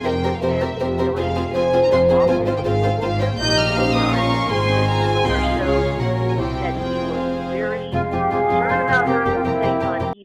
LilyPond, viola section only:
\new Staff \with { instrumentName = "Viola section" } { \time 3/4 \key f \minor \tempo 4 = 161 << { g'8 g'8 g'8 g'8 g'8 g'8 | f'8 f'8 f'8 f'8 f'8 f'8 | f'8 f'8 f'8 f'8 f'8 f'8 | g'2 f'4 |
f'8 ees'8 f'2~ | f'4 ges'4 e'4 | f'2~ f'8 r8 | r2. |
r2. | } \\ { c'8 c'8 c'8 c'8 c'8 c'8 | c'8 c'8 c'8 c'8 c'8 c'8 | c'8 c'8 c'8 c'8 c'8 c'8 | ees'2 des'8 bes8 |
c'2 ees'4 | des'4 des'4 c'4 | c'2~ c'8 r8 | c'8 c'8 c'8 c'8 c'8 c'8 |
c'8 c'8 c'8 c'8 c'8 c'8 | } >> }